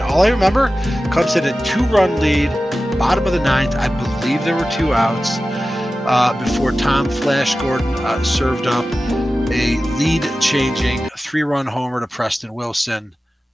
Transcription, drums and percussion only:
0.09 kick medium
0.09 closed hi-hat medium
0.47 kick loud
0.47 closed hi-hat medium
0.84 closed hi-hat medium
1.05 kick medium
1.22 snare loud
1.22 closed hi-hat medium
1.59 closed hi-hat medium
1.79 kick medium
1.97 closed hi-hat medium
2.34 kick medium
2.34 closed hi-hat medium
2.72 snare loud
2.72 closed hi-hat medium
2.92 kick loud
3.10 closed hi-hat medium
3.47 kick loud
3.47 closed hi-hat medium
3.84 closed hi-hat medium
4.05 kick medium
4.22 snare loud
4.22 closed hi-hat medium
4.59 closed hi-hat medium
4.79 kick medium
6.47 kick loud
6.47 closed hi-hat medium
6.47 crash medium
6.84 closed hi-hat medium
7.05 kick medium
7.22 snare loud
7.22 closed hi-hat medium
7.59 closed hi-hat medium
7.79 kick medium
7.97 closed hi-hat medium
8.34 kick medium
8.34 closed hi-hat medium
8.72 snare loud
8.72 closed hi-hat medium
8.92 kick loud
9.10 closed hi-hat medium
9.47 kick loud
9.47 closed hi-hat medium
9.84 closed hi-hat medium
10.05 kick medium
10.22 snare loud
10.22 closed hi-hat medium
10.60 closed hi-hat medium
10.79 kick medium
10.97 closed hi-hat medium

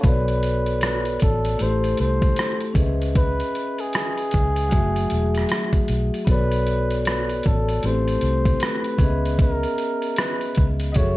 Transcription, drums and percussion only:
0.03 kick loud
0.03 closed hi-hat medium
0.28 closed hi-hat soft
0.43 closed hi-hat medium
0.66 closed hi-hat soft
0.81 cross-stick loud
0.81 closed hi-hat medium
1.05 closed hi-hat soft
1.20 kick medium
1.20 closed hi-hat medium
1.45 closed hi-hat medium
1.59 closed hi-hat medium
1.84 closed hi-hat soft
1.97 closed hi-hat medium
2.22 kick medium
2.22 closed hi-hat soft
2.36 cross-stick medium
2.36 closed hi-hat medium
2.60 closed hi-hat soft
2.75 kick medium
2.75 closed hi-hat medium
3.02 closed hi-hat soft
3.15 kick loud
3.15 closed hi-hat medium
3.40 closed hi-hat soft
3.55 closed hi-hat medium
3.78 closed hi-hat soft
3.93 cross-stick loud
3.93 closed hi-hat medium
4.17 closed hi-hat soft
4.31 kick medium
4.31 closed hi-hat medium
4.56 closed hi-hat medium
4.71 kick medium
4.71 closed hi-hat medium
4.96 closed hi-hat soft
5.10 closed hi-hat medium
5.34 cross-stick soft
5.34 closed hi-hat soft
5.49 cross-stick loud
5.49 closed hi-hat medium
5.73 kick medium
5.73 closed hi-hat soft
5.88 closed hi-hat medium
6.14 closed hi-hat soft
6.27 kick loud
6.27 closed hi-hat medium
6.51 closed hi-hat medium
6.67 closed hi-hat medium
6.91 closed hi-hat soft
7.05 cross-stick loud
7.05 closed hi-hat medium
7.29 closed hi-hat soft
7.43 kick medium
7.43 closed hi-hat medium
7.69 closed hi-hat medium
7.83 closed hi-hat medium
8.08 closed hi-hat soft
8.21 closed hi-hat medium
8.45 kick medium
8.45 closed hi-hat soft
8.60 cross-stick loud
8.60 closed hi-hat medium
8.84 closed hi-hat soft
8.98 kick medium
8.98 closed hi-hat medium
9.26 closed hi-hat soft
9.39 kick loud
9.39 closed hi-hat medium
9.63 closed hi-hat soft
9.78 closed hi-hat medium
10.02 closed hi-hat soft
10.16 cross-stick loud
10.16 closed hi-hat medium
10.41 closed hi-hat soft
10.55 kick medium
10.55 closed hi-hat medium
10.80 closed hi-hat medium
10.94 kick loud
10.94 closed hi-hat medium

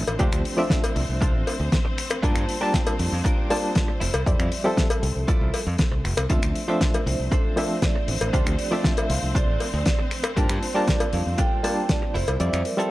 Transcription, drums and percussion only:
0.07 closed hi-hat medium
0.07 cowbell loud
0.19 kick loud
0.19 closed hi-hat medium
0.32 finger snap medium
0.32 closed hi-hat medium
0.45 open hi-hat loud
0.70 kick loud
0.70 snare loud
0.70 closed hi-hat medium
0.84 closed hi-hat medium
0.84 cowbell medium
0.96 open hi-hat loud
1.21 kick loud
1.21 closed hi-hat medium
1.47 open hi-hat loud
1.47 cowbell medium
1.72 kick loud
1.72 snare loud
1.72 closed hi-hat medium
1.98 finger snap medium
1.98 open hi-hat loud
2.10 finger snap medium
2.10 closed hi-hat medium
2.10 cowbell medium
2.23 kick loud
2.23 closed hi-hat medium
2.36 finger snap medium
2.36 closed hi-hat soft
2.49 open hi-hat loud
2.74 kick loud
2.74 snare loud
2.74 closed hi-hat medium
2.86 closed hi-hat medium
2.86 cowbell loud
2.99 open hi-hat loud
3.25 kick loud
3.25 closed hi-hat medium
3.50 open hi-hat loud
3.50 cowbell medium
3.75 kick loud
3.75 snare loud
3.75 closed hi-hat loud
4.01 open hi-hat loud
4.14 closed hi-hat medium
4.14 cowbell loud
4.26 kick loud
4.26 closed hi-hat medium
4.39 finger snap medium
4.39 closed hi-hat soft
4.52 open hi-hat loud
4.77 kick loud
4.77 snare loud
4.77 closed hi-hat medium
4.90 closed hi-hat medium
4.90 cowbell loud
5.03 open hi-hat loud
5.28 kick loud
5.28 closed hi-hat medium
5.54 open hi-hat loud
5.54 cowbell medium
5.79 kick loud
5.79 snare loud
5.79 closed hi-hat medium
6.05 finger snap medium
6.05 open hi-hat loud
6.17 finger snap medium
6.17 closed hi-hat medium
6.17 cowbell loud
6.30 kick loud
6.30 closed hi-hat medium
6.43 finger snap medium
6.43 closed hi-hat medium
6.56 open hi-hat loud
6.81 kick loud
6.81 snare loud
6.81 closed hi-hat medium
6.94 closed hi-hat medium
6.94 cowbell medium
7.07 open hi-hat loud
7.32 kick loud
7.32 closed hi-hat medium
7.57 open hi-hat loud
7.57 cowbell medium
7.82 kick loud
7.82 snare loud
7.82 closed hi-hat medium
8.08 open hi-hat loud
8.21 closed hi-hat medium
8.21 cowbell medium
8.33 kick loud
8.33 closed hi-hat medium
8.46 finger snap medium
8.46 closed hi-hat medium
8.59 open hi-hat loud
8.84 kick loud
8.84 snare loud
8.84 closed hi-hat medium
8.97 closed hi-hat medium
8.97 cowbell medium
9.10 open hi-hat loud
9.35 kick loud
9.35 closed hi-hat medium
9.60 open hi-hat loud
9.60 cowbell medium
9.86 kick loud
9.86 snare loud
9.86 closed hi-hat loud
10.11 finger snap medium
10.11 open hi-hat medium
10.24 finger snap medium
10.24 closed hi-hat medium
10.24 cowbell medium
10.37 kick loud
10.37 closed hi-hat medium
10.49 finger snap medium
10.49 closed hi-hat medium
10.63 open hi-hat loud
10.87 kick loud
10.87 snare loud
10.87 closed hi-hat medium
11.00 closed hi-hat medium
11.00 cowbell medium
11.13 open hi-hat loud
11.38 kick loud
11.38 closed hi-hat medium
11.64 open hi-hat loud
11.64 cowbell medium
11.89 kick loud
11.89 snare loud
11.89 closed hi-hat medium
12.15 open hi-hat loud
12.27 closed hi-hat medium
12.27 cowbell medium
12.40 closed hi-hat loud
12.53 finger snap medium
12.53 closed hi-hat medium
12.65 open hi-hat loud
12.80 closed hi-hat medium

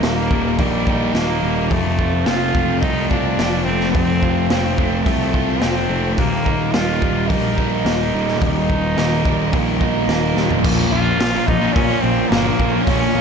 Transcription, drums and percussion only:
0.03 snare loud
0.03 open hi-hat medium
0.31 kick medium
0.59 kick loud
0.59 open hi-hat medium
0.87 kick medium
1.15 snare loud
1.15 open hi-hat medium
1.71 kick loud
1.71 open hi-hat medium
1.99 kick medium
2.26 snare loud
2.26 open hi-hat medium
2.55 kick medium
2.82 kick loud
2.82 open hi-hat medium
3.11 kick medium
3.39 snare loud
3.39 open hi-hat medium
3.81 snare soft
3.95 kick loud
3.95 open hi-hat medium
4.23 kick medium
4.50 snare loud
4.50 open hi-hat medium
4.78 kick medium
5.06 kick loud
5.06 open hi-hat medium
5.34 kick medium
5.62 snare loud
5.62 open hi-hat medium
6.18 kick loud
6.18 open hi-hat medium
6.46 kick medium
6.74 snare loud
6.74 open hi-hat medium
7.02 kick medium
7.30 kick loud
7.30 open hi-hat medium
7.58 kick medium
7.86 snare loud
7.86 open hi-hat medium
8.28 snare soft
8.42 kick loud
8.42 open hi-hat medium
8.70 kick medium
8.98 snare loud
8.98 open hi-hat medium
9.25 kick medium
9.53 kick loud
9.53 open hi-hat medium
9.81 kick medium
10.09 snare loud
10.09 open hi-hat medium
10.37 snare medium
10.51 floor tom medium
10.64 kick loud
10.64 crash loud
11.21 snare loud
11.21 open hi-hat medium
11.48 kick medium
11.76 kick loud
11.76 open hi-hat medium
12.32 snare loud
12.32 open hi-hat medium
12.60 kick medium
12.87 kick loud
12.87 open hi-hat medium

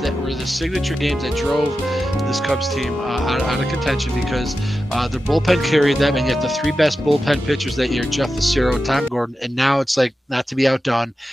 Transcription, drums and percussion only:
0.05 ride medium
0.27 kick medium
0.40 snare soft
0.40 hi-hat pedal medium
0.40 ride medium
0.62 kick medium
0.62 ride soft
0.75 hi-hat pedal medium
0.75 ride medium
0.97 ride soft
1.09 ride medium
1.31 kick medium
1.31 crash medium
1.44 hi-hat pedal medium
1.66 ride soft
1.79 snare soft
1.79 hi-hat pedal medium
1.79 ride medium
2.00 kick medium
2.00 ride soft
2.13 ride medium
2.35 ride soft
2.49 hi-hat pedal medium
2.49 ride medium
2.70 snare soft
2.70 ride medium
2.83 ride medium
3.18 ride medium
3.39 kick medium
3.39 crash medium
3.52 hi-hat pedal medium
3.74 ride soft
3.87 hi-hat pedal medium
3.87 ride medium
4.09 snare soft
4.09 ride soft
4.22 ride medium
4.45 snare medium
4.57 ride medium
4.91 hi-hat pedal medium
4.91 ride medium
5.14 ride soft
5.26 ride medium
5.48 snare medium
5.48 ride medium
5.60 hi-hat pedal medium
5.82 snare soft
5.82 ride soft
5.96 hi-hat pedal medium
5.96 ride medium
6.30 ride medium
6.64 hi-hat pedal medium
6.64 ride medium
6.86 ride soft
7.10 snare medium
7.22 floor tom medium
7.33 kick medium
7.33 crash medium
7.68 hi-hat pedal medium
7.68 ride medium
8.03 hi-hat pedal medium
8.03 ride medium
8.24 ride soft
8.37 ride medium
8.72 hi-hat pedal medium
8.72 ride medium
8.94 snare medium
8.94 ride soft

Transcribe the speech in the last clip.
that were the signature games that drove this Cubs team uh, out, out of contention because uh, their bullpen carried them, and yet the three best bullpen pitchers that year, Jeff Fassero, Tom Gordon, and now it's like not to be outdone.